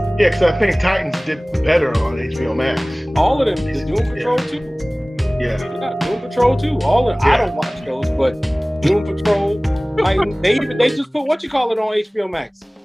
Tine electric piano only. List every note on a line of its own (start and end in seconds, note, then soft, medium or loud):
0.00 1.56 F3 medium
0.00 1.56 F4 medium
0.00 1.54 G4 medium
0.00 1.56 G#4 medium
0.00 1.56 D#5 medium
1.52 2.31 D#3 medium
1.52 2.32 D#4 medium
1.52 2.32 G4 medium
1.52 2.32 A#4 medium
1.52 2.33 C5 medium
2.33 3.12 D#3 medium
2.33 2.43 C#4 medium
2.33 3.13 G4 medium
2.33 3.14 A#4 medium
2.37 3.14 D#4 medium
2.37 3.14 C5 medium
3.14 4.71 D#3 medium
3.14 4.72 D#4 medium
3.14 4.73 A#4 medium
3.14 4.73 D#5 medium
3.14 4.72 G5 medium
5.18 5.57 F3 medium
5.18 5.58 F4 medium
5.18 5.58 G4 medium
5.18 5.59 G#4 medium
5.18 5.59 D#5 medium
5.58 6.37 F3 medium
5.58 6.37 F4 medium
5.58 6.38 G4 medium
5.58 6.38 G#4 medium
5.58 6.39 D#5 medium
6.38 7.96 F3 medium
6.38 7.96 F4 medium
6.38 7.97 G4 medium
6.38 7.97 G#4 medium
6.38 7.97 F5 medium
8.01 8.80 D#3 medium
8.01 8.80 D#4 medium
8.01 8.81 G4 medium
8.01 8.81 A#4 medium
8.01 8.82 C5 medium
8.82 9.61 D#3 medium
8.82 9.61 D#4 medium
8.82 9.62 G4 medium
8.82 9.62 A#4 medium
8.86 9.63 D#5 medium
9.63 11.00 D#3 medium
9.63 11.00 D#4 medium
9.63 11.00 A#4 medium
9.63 11.00 C5 loud
9.63 11.00 G5 medium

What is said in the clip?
Yeah, because I think Titans did better on HBO Max. all of them, the Doom Patrol too. Yeah. Yeah, Doom Patrol too. All of I Yeah. don't watch those, but Doom Patrol, Titan, they even they just put what you call it on HBO Max.